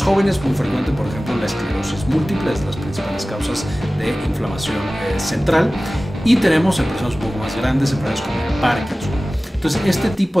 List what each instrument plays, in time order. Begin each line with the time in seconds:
0.01 picked electric bass G1, distorted electric guitar G2 D3 G3, kick, open hi-hat
0.23 picked electric bass G1, distorted electric guitar G2 D3, open hi-hat
0.34 kick
0.42 picked electric bass G1, distorted electric guitar G2 D3, snare, clap, open hi-hat
0.63 picked electric bass G1, distorted electric guitar G2 D3 G3, open hi-hat
0.84 picked electric bass G1, distorted electric guitar G2 D3, kick, open hi-hat
1.06 picked electric bass D2, distorted electric guitar G2 D3, open hi-hat
1.27 picked electric bass A1, distorted electric guitar G2 D3 G3, snare, clap, open hi-hat
1.48 picked electric bass A#1, distorted electric guitar A#2 F3 A#3, open hi-hat
1.68 picked electric bass G1, distorted electric guitar G2 D3 G3, kick, open hi-hat
1.91 picked electric bass G1, distorted electric guitar G2 D3, open hi-hat
2.02 kick
2.11 picked electric bass F2, distorted electric guitar G2 D3, snare, clap, open hi-hat
2.33 picked electric bass A#1, distorted electric guitar G2 D3 G3, open hi-hat
2.55 picked electric bass G1, distorted electric guitar G2 D3, kick, open hi-hat
2.76 picked electric bass F1, distorted electric guitar G2 D3, open hi-hat
2.97 picked electric bass A#1, distorted electric guitar G2 D3 G3, snare, clap, open hi-hat
3.17 picked electric bass G2, distorted electric guitar G2 D3, open hi-hat
3.31 snare
3.39 picked electric bass G1, distorted electric guitar G2 D3 G3, kick, open hi-hat
3.61 picked electric bass G1, distorted electric guitar G2 D3, open hi-hat
3.72 kick
3.81 picked electric bass G1, distorted electric guitar G2 D3, snare, clap, open hi-hat
4.03 picked electric bass G1, distorted electric guitar G2 D3 G3, open hi-hat
4.25 picked electric bass G1, distorted electric guitar G2 D3, kick, open hi-hat
4.46 picked electric bass C2, distorted electric guitar G2 D3, open hi-hat
4.66 picked electric bass D2, distorted electric guitar D3 A3 D4, snare, clap, open hi-hat
4.88 picked electric bass A1, distorted electric guitar A2 E3 A3, open hi-hat
5.00 snare
5.09 picked electric bass G1, distorted electric guitar G2 D3 G3, kick, open hi-hat
5.30 picked electric bass G1, distorted electric guitar G2 D3, open hi-hat
5.42 kick
5.51 picked electric bass F2, distorted electric guitar G2 D3, snare, clap, open hi-hat
5.72 picked electric bass A#1, distorted electric guitar G2 D3 G3, open hi-hat
5.94 picked electric bass G1, distorted electric guitar G2 D3, kick, open hi-hat
6.15 picked electric bass F1, distorted electric guitar G2 D3, open hi-hat
6.36 picked electric bass A#1, distorted electric guitar G2 D3 G3, snare, clap, open hi-hat
6.57 picked electric bass G2, distorted electric guitar G2 D3, snare, open hi-hat
6.68 snare
6.77 picked electric bass G1, distorted electric guitar G2 D3 G3, kick, open hi-hat
6.99 picked electric bass G1, distorted electric guitar G2 D3, open hi-hat
7.12 kick
7.20 picked electric bass G1, distorted electric guitar G2 D3, snare, clap, open hi-hat
7.41 picked electric bass G1, distorted electric guitar G2 D3 G3, open hi-hat
7.63 picked electric bass G1, distorted electric guitar G2 D3, kick, open hi-hat
7.84 picked electric bass D2, distorted electric guitar G2 D3, open hi-hat
8.06 picked electric bass D2, distorted electric guitar G2 D3 G3, snare, clap, open hi-hat
8.27 picked electric bass A#1, distorted electric guitar A#2 F3 A#3, snare
8.38 floor tom
8.49 picked electric bass G1, distorted electric guitar G2 D3 G3, kick, crash
8.70 picked electric bass D2, distorted electric guitar D3 A3, snare, open hi-hat
8.80 muted picked electric bass stroke, muted distorted electric guitar stroke
8.90 snare, clap, open hi-hat
9.02 picked electric bass G1, distorted electric guitar G2 D3
9.12 picked electric bass G1, distorted electric guitar G2 D3, kick, open hi-hat
9.33 kick, open hi-hat
9.54 kick, open hi-hat
9.65 muted distorted electric guitar stroke, muted picked electric bass stroke
9.74 picked electric bass G1, distorted electric guitar G2 D3, snare, clap, open hi-hat
9.85 picked electric bass G1, distorted electric guitar G2 D3
9.96 picked electric bass C2, distorted electric guitar C3 G3, open hi-hat
10.06 picked electric bass G1, distorted electric guitar G2 D3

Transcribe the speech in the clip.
jóvenes, muy frecuente, por ejemplo, la esclerosis múltiple es de las principales causas de inflamación eh, central. Y tenemos en personas un poco más grandes enfermedades como el Parkinson. Entonces, este tipo